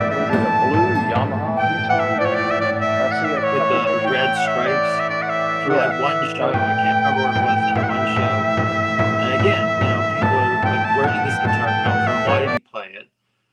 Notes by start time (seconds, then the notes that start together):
Already playing: A2 E3 D5
0.10 E5, riq
0.30 A5, riq, frame drum
0.74 frame drum
0.95 riq
1.16 frame drum
1.57 A2 E3 G5
1.89 F#5
1.98 E5
2.18 D5
2.26 C#5
2.31 D5
2.35 D5
2.51 E5
2.60 D5
2.66 C#5
2.70 D5
2.80 E5
3.12 F#5
3.23 E5
3.37 D5
3.42 C#5
3.84 C#5
4.04 G5
4.36 F#5
4.45 E5
4.65 D5
4.96 E5
5.10 D5
5.22 F#5
5.27 E5
5.70 F#5
5.90 E5
6.53 A2 E3 G5, frame drum
7.36 frame drum
7.75 E5, frame drum
7.83 F#5
7.89 E5
8.16 frame drum
8.57 frame drum
8.99 frame drum
9.39 frame drum
9.81 frame drum
10.22 A5, frame drum
10.43 frame drum
10.63 G5, frame drum
10.84 A5, frame drum
11.04 F#5, frame drum
11.24 G5
11.45 A2 E3 A5, frame drum
11.67 G5
11.85 F#5, frame drum
12.06 E5, frame drum
12.26 C#5, frame drum
12.45 D5